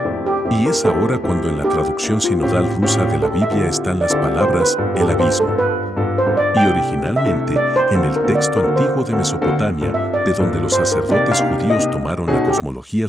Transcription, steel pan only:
X:1
M:4/4
L:1/16
Q:1/4=152
K:F
V:1 name="Steel pan"
z2 G4 B2 A8 | G6 F8 G2 | [K:Dm] A2 e6 d4 c2 =B2- | =B3/2 G/2 A2 c2 A2 B6 c2 |
d2 g6 e4 d2 c2- | c2 B2 d2 B2 c6 z2 | z4 e2 d4 z2 c2 B2 | d2 f4 _e4 z4 G2 |]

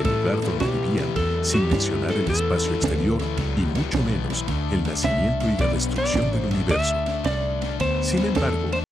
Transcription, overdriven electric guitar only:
X:1
M:4/4
L:1/8
Q:"Swing" 1/4=108
K:D
V:1 name="Overdriven electric guitar" clef=bass
[A,,E,] [A,,E,] [A,,E,] [A,,E,] [A,,F,] [A,,F,] [A,,E,] [A,,E,] | [A,,E,] [A,,E,] [A,,E,] [A,,E,] [A,,F,] [A,,F,] [A,,E,] [A,,E,] | [D,A,] [D,A,] [D,A,] [D,A,] [D,B,] [D,B,] [D,A,] [D,A,] | [D,A,] [D,A,] [D,A,] [D,A,] [D,B,] [D,B,] [D,A,] [D,A,] |]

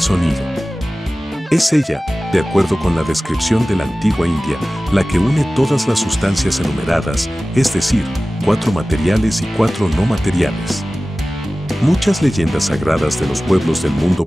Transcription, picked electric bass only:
X:1
M:4/4
L:1/8
Q:1/4=118
K:Glyd
V:1 name="Picked electric bass" clef=bass
A,,, =C,, A,,, A,,, D,, z3 | A,,,2 ^D,, A,,, z E,, =D,, A,,, | =C,,2 A,,, G,,, A,,, ^D,, A,,2 | A,,, =C,, A,,, A,,, E,, A,,, A,,, C,, |
A,,, A,,, A,,, G,,, A,,, A,,, G,, A,,, | G,,, A,,, G,,, G,,, D,, G,,, G,,, A,,, | G,,, G,,, G,,, B,,,2 E,,,2 G,,, |]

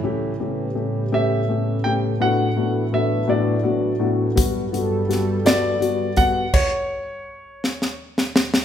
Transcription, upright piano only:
X:1
M:6/8
L:1/8
Q:3/8=55
K:Amix
V:1 name="Upright piano"
[A,CG] [A,CG] [A,CG] [A,CG] [A,CG] [A,CG] | [A,,B,DF] [A,,B,DF] [A,,B,DF] [A,,B,DF] [A,,B,DF] [A,,B,DF] | [G,B,F] [G,B,F] [G,B,F] [G,B,F] [G,B,F] [G,B,F] | z6 |]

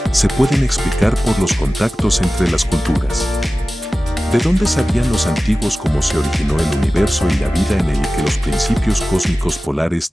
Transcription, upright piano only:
X:1
M:4/4
L:1/16
Q:"Swing 16ths" 1/4=124
K:F
V:1 name="Upright piano"
[F,FGAe]2 [F,FGAg] z3 [F,FGAf] z [F,FGAe] z [F,FGAe] z4 z | [B,FABd]2 [B,FABf]4 [B,FABd]2 z [B,FABd] [B,FABd]4 z2 | [_E,_EGBd]2 [E,EGBf] z3 [E,EGB_e] z [E,EGBd] z [E,EGBd] z4 z | [D,FGce]2 [D,FGcf]4 [D,FGce]2 z [D,FGce] z [D,FGce]2 [D,FGce]2 z |
[F,FGAe]2 [F,FGAg] z3 [F,FGAf] z [F,FGAe] z [F,FGAe] z4 z |]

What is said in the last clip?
se pueden explicar por los contactos entre las culturas. ¿De dónde sabían los antiguos cómo se originó el universo y la vida en él y que los principios cósmicos polares